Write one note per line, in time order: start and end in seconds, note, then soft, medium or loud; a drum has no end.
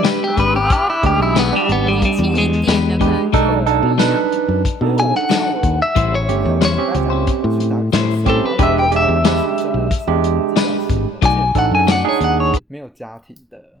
0.00 0.55 G#3 medium
0.00 0.24 G#3 medium
0.00 0.55 D4 medium
0.00 0.55 G4 medium
0.04 0.24 D4 medium
0.04 0.24 G4 medium
0.04 0.25 B4 medium
0.04 0.22 B4 medium
0.04 snare loud
0.04 closed hi-hat medium
0.04 tambourine loud
0.24 0.38 G4 medium
0.36 0.68 G#1 medium
0.36 0.57 G#3 medium
0.36 0.57 D4 medium
0.36 0.58 G4 medium
0.36 0.58 B4 medium
0.36 0.55 B4 medium
0.36 kick medium
0.36 closed hi-hat medium
0.56 0.71 G4 medium
0.70 0.88 G4 loud
0.70 kick loud
0.70 closed hi-hat medium
0.90 1.04 E4 medium
1.03 1.19 D2 medium
1.03 1.41 G#3 medium
1.03 1.41 D4 medium
1.03 1.41 G4 medium
1.03 1.21 G4 medium
1.03 kick medium
1.03 closed hi-hat medium
1.20 1.50 B1 medium
1.20 1.37 E4 medium
1.35 1.56 G#3 medium
1.35 1.54 B3 medium
1.35 1.56 D4 medium
1.35 1.56 G4 medium
1.35 1.56 B4 medium
1.35 snare loud
1.35 closed hi-hat medium
1.35 tambourine loud
1.53 2.52 G3 medium
1.53 1.70 G3 medium
1.53 2.52 D4 medium
1.53 2.52 G4 medium
1.69 2.00 G#1 medium
1.69 1.87 B3 medium
1.69 closed hi-hat medium
1.88 2.03 G3 medium
2.02 2.35 G3 medium
2.02 kick medium
2.02 closed hi-hat medium
2.19 2.64 E2 medium
2.35 3.64 G#3 medium
2.35 closed hi-hat medium
2.52 snare soft
2.67 3.14 E2 medium
2.67 2.87 G#3 medium
2.67 2.88 D4 medium
2.67 2.88 G4 medium
2.67 2.88 B4 medium
2.67 snare loud
2.67 closed hi-hat medium
2.67 tambourine loud
3.00 3.20 G#3 medium
3.00 3.25 G#3 medium
3.00 3.26 D4 medium
3.00 3.20 D4 medium
3.00 3.26 G4 medium
3.00 3.21 G4 medium
3.00 3.21 B4 medium
3.00 kick medium
3.00 closed hi-hat medium
3.17 muted fingered electric bass stroke soft
3.33 3.79 B1 medium
3.33 3.53 F#3 medium
3.33 3.53 D4 medium
3.33 3.59 D4 medium
3.33 3.53 D#4 medium
3.33 3.59 D#4 medium
3.33 3.59 A4 loud
3.33 3.54 A4 medium
3.33 kick loud
3.33 closed hi-hat medium
3.66 3.91 D4 medium
3.66 3.91 D#4 medium
3.66 3.91 A4 loud
3.66 closed hi-hat medium
3.83 4.13 B2 medium
3.98 4.18 F#3 medium
3.98 4.19 D4 medium
3.98 4.61 D4 medium
3.98 4.19 D#4 medium
3.98 4.61 D#4 medium
3.98 4.19 A4 medium
3.98 4.61 B4 medium
3.98 snare loud
3.98 closed hi-hat medium
3.98 tambourine loud
4.32 closed hi-hat medium
4.48 4.64 F#2 medium
4.65 kick medium
4.65 closed hi-hat medium
4.81 5.12 B2 medium
4.81 5.81 D4 medium
4.81 5.81 D#4 medium
4.81 5.81 A4 medium
4.98 5.15 G#5 loud
4.98 closed hi-hat medium
5.15 5.79 F#5 medium
5.15 snare soft
5.30 5.50 F#3 medium
5.30 5.50 D4 medium
5.30 5.50 D#4 medium
5.30 5.51 A4 medium
5.30 snare loud
5.30 closed hi-hat medium
5.30 tambourine loud
5.63 5.79 D#2 medium
5.63 kick medium
5.63 closed hi-hat medium
5.82 6.13 E5 medium
5.95 6.27 A1 loud
5.95 6.16 G3 medium
5.95 6.16 C#4 medium
5.95 6.16 E4 medium
5.95 6.16 C5 medium
5.95 kick loud
5.95 closed hi-hat medium
6.15 6.62 C#5 medium
6.29 6.44 G1 medium
6.29 6.66 A3 medium
6.29 6.66 C#4 medium
6.29 6.66 G4 medium
6.29 closed hi-hat medium
6.45 6.76 E2 medium
6.61 6.81 G3 medium
6.61 6.82 C#4 medium
6.61 6.82 E4 medium
6.61 6.82 C5 medium
6.61 6.95 C#5 loud
6.61 snare loud
6.61 closed hi-hat medium
6.61 tambourine loud
6.78 7.78 C4 medium
6.78 7.78 C#4 medium
6.78 7.78 G4 medium
6.94 7.25 C#2 medium
6.94 closed hi-hat medium
7.10 7.32 C#4 soft
7.10 7.31 E4 medium
7.10 7.30 C5 medium
7.27 kick medium
7.27 closed hi-hat medium
7.44 7.90 A2 medium
7.60 closed hi-hat medium
7.93 8.39 A2 loud
7.93 8.13 G3 medium
7.93 8.13 C#4 medium
7.93 8.13 E4 medium
7.93 8.14 C5 medium
7.93 snare loud
7.93 closed hi-hat medium
7.93 tambourine loud
8.26 8.46 G3 medium
8.26 8.51 C4 medium
8.26 8.51 C#4 medium
8.26 8.46 C#4 medium
8.26 8.47 E4 medium
8.26 8.51 G4 medium
8.26 8.44 A4 loud
8.26 8.47 C5 medium
8.26 kick medium
8.26 closed hi-hat medium
8.43 8.60 B4 medium
8.43 muted fingered electric bass stroke soft
8.58 9.05 E1 medium
8.58 8.79 G#3 medium
8.58 8.84 G#3 medium
8.58 8.79 D4 medium
8.58 8.84 D4 medium
8.58 8.84 G4 medium
8.58 8.79 G4 medium
8.58 8.79 B4 medium
8.58 kick loud
8.58 closed hi-hat medium
8.63 8.77 E5 loud
8.79 8.93 G5 medium
8.91 9.17 G#3 medium
8.91 9.17 D4 medium
8.91 9.17 G4 medium
8.91 closed hi-hat medium
8.96 10.87 E5 loud
9.08 9.39 E2 medium
9.24 9.44 G#3 medium
9.24 9.87 G#3 medium
9.24 9.87 D4 medium
9.24 9.45 D4 medium
9.24 9.87 G4 medium
9.24 9.45 G4 medium
9.24 9.45 B4 medium
9.24 snare loud
9.24 closed hi-hat medium
9.24 tambourine loud
9.58 closed hi-hat medium
9.74 9.89 B1 medium
9.91 kick medium
9.91 closed hi-hat medium
10.07 10.38 E2 medium
10.07 11.07 G#3 medium
10.07 11.07 D4 medium
10.07 11.07 G4 medium
10.24 closed hi-hat medium
10.56 10.76 G#3 medium
10.56 10.76 D4 medium
10.56 10.76 G4 medium
10.56 10.77 B4 medium
10.56 snare loud
10.56 closed hi-hat medium
10.56 tambourine loud
10.90 11.05 G#1 medium
10.90 kick medium
10.90 closed hi-hat medium
11.22 11.53 B1 loud
11.22 11.42 A3 medium
11.22 11.42 D#4 medium
11.22 11.42 F#4 medium
11.22 11.42 D5 medium
11.22 11.56 G#5 loud
11.22 kick loud
11.22 closed hi-hat medium
11.55 11.70 A1 medium
11.55 11.92 D4 medium
11.55 11.92 D#4 medium
11.55 11.92 A4 medium
11.55 11.73 F#5 medium
11.55 kick medium
11.55 closed hi-hat medium
11.71 12.02 F#2 medium
11.71 11.89 G#5 medium
11.87 12.07 A3 medium
11.87 12.08 D#4 medium
11.87 12.08 F#4 medium
11.87 12.08 D5 medium
11.87 snare loud
11.87 closed hi-hat medium
11.87 tambourine loud
11.92 12.06 F#5 medium
12.04 12.60 D4 medium
12.04 12.60 D#4 medium
12.04 12.60 G#4 loud
12.09 12.22 C#5 medium
12.20 12.51 D#2 medium
12.20 12.38 F#5 medium
12.20 closed hi-hat medium
12.40 12.54 C#5 medium
12.54 12.60 B4 medium
12.54 kick medium
12.54 closed hi-hat medium